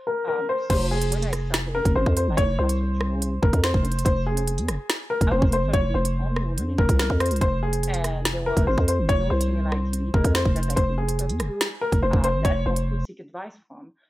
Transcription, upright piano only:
0.07 A#4
0.28 A#4
0.49 C5
0.70 C5
0.91 G#4
1.75 A#4
1.95 C5
2.17 C5
2.37 C#5
2.59 C5
3.42 A#4
3.64 C5
4.05 C5
4.26 G#4
5.10 A#4
5.31 C5
5.53 C5
5.74 C#5
5.95 C5
6.78 A#4
6.99 A#4
7.21 C5
7.41 C5
7.63 G#4
8.46 A#4
8.67 C5
8.88 C5
9.09 C#5
9.30 C5
10.14 A#4
10.35 C5
10.76 C5
10.98 G#4
11.81 A#4
12.03 C5
12.24 C5
12.45 C#5
12.66 C5

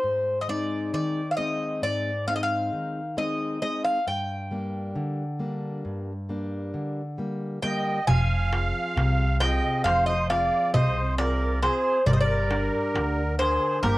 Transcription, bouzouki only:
Already playing: C5
0.41 D#5
0.49 D5
0.94 D5
1.31 F5
1.37 D#5
1.83 D5
2.28 F5
2.36 D#5
2.43 F5
3.18 D#5
3.62 D#5
3.84 F5
4.08 G5
7.62 G5
8.07 G#5
9.40 G5
9.84 F5
10.06 D#5
10.30 F5
10.74 D#5
11.18 D5
11.62 C5
12.06 D5
12.13 D#5
12.20 D5
13.39 C5
13.83 A#4

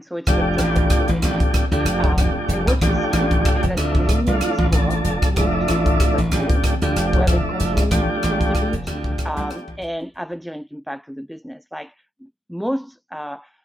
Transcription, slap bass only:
0.27 F1
0.59 A1
1.09 A1
1.23 A1
1.54 muted slap bass stroke
1.71 D2
1.85 F1
2.48 F1
2.82 A1
3.13 A1
3.63 F1
3.77 D2
4.09 muted slap bass stroke
4.27 C2
4.41 muted slap bass stroke
4.59 A1
5.04 F1
5.36 F1
5.69 A1
6.18 A1
6.32 A1
6.64 muted slap bass stroke
6.82 D2
6.96 F1
7.46 muted slap bass stroke
7.60 F1
7.91 A1
8.24 A1
8.73 F1
8.87 D2
9.37 C2
9.68 A1
10.14 F1

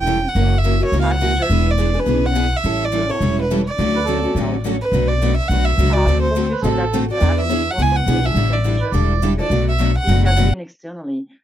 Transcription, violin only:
Already playing: G5
0.29 F#5
0.58 E5
0.85 C#5
1.02 F5
1.11 F#5
1.42 E5
1.71 D5
2.00 B4
2.26 F#5
2.57 E5
2.85 D5
3.11 C#5
3.42 B4
3.67 D5
4.82 B4
5.08 D5
5.37 E5
5.48 F#5
5.65 E5
5.93 D5
6.22 C5
7.13 D5
7.41 E5
7.71 F#5
7.82 G#5
7.97 F#5
8.26 E5
8.53 D5
9.40 D5
9.69 E5
9.99 F#5
10.26 F#5

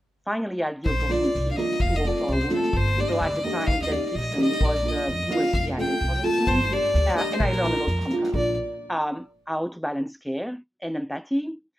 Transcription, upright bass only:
0.87 A#1
1.35 C2
1.82 F1
2.28 C2
2.74 G1
3.21 D2
3.68 D#2
4.15 A#1
4.61 A#1
5.08 F2
5.54 F1
6.01 C2
6.48 G1
6.94 D2
7.41 A#1
7.87 F2
8.34 A#1

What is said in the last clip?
finally had the opportunity to work for a woman. So at the time, that Dixon was the US CIO for the team, mm-hmm. uh, and I learned a lot from her. Um, how to balance care and empathy.